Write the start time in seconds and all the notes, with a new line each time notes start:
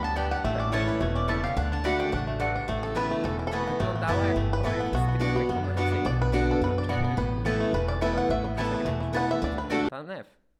Already playing: D2 F#2 G3 D4
0.03 B3 A5
0.16 G2 B3 D4 G4 D5 G5
0.31 G4 F#5
0.44 A1 A2 A3 E5
0.59 C#4 D5
0.72 E3 A3 C#4 E4 C#5 A5
0.88 E4 B4
1.01 E1 B2 A3 C#5
1.15 C#4 D5
1.28 C#3 A3 E4 C#5 E5 A5
1.43 G4 F5
1.57 D2 D3 D4 F#5
1.72 D4 A5
1.84 D3 A3 D4 F#4 D5 F#5 B5
2.00 D4 G5
2.12 A1 C#3 D4 F#5
2.27 A3
2.40 G2 D3 A3 F#4 D5 F#5
2.55 D4
2.68 A1 A2 A3
2.83 A4
2.95 E3 A3 B3 E4 B4 A5
3.11 A3
3.24 E1 E2 A4
3.39 E4
3.47 A4
3.51 E3 A3 B3 E4 F#4 B4 A5
3.67 B3
3.80 A1 A2 A3
3.95 B3
4.07 F#1 E3 A3 B3 E4 B4 A5
4.24 G4
4.36 G1 E2 A3
4.53 B4
4.63 A1 E3 A3 B3 E4 A4 B4 A5
4.79 B3 E4
4.92 B1 B2 F#4
5.08 B3
5.20 D3 B3 D4 F#4 D5 F#5
5.35 B3 D4 F#4
5.49 F#2 B3
5.64 D4
5.77 D3 B3 D4 F#4 D5 F#5
5.92 B3
6.05 B1 B2 D5
6.22 B4
6.32 D3 B3 D4 F#4 D5 F#5
6.51 A4
6.61 F#2 C#3 B4
6.78 D5
6.89 B2 B3 F#4 D5 F#5
7.04 B3
7.17 A1 A2 B4
7.45 E3 A3 B3 E4 A4 B4 A5
7.60 A3
7.73 E1 E2 B4
7.88 D5
8.01 E3 A3 B3 E4 B4 E5 A5
8.18 F#5
8.29 A1 A2 E5
8.44 B3
8.57 E3 A3 B3 E4 A4 B4 A5
8.75 B4
8.85 E1 E2 A3
9.00 E4
9.13 E3 A3 B3 E4 B4 F#5 A5
9.28 B3 E4 E5
9.42 D2 D3 D5
9.58 B4
9.70 D3 A3 D4 F#4 A4 D5 F#5
9.85 D4 F#4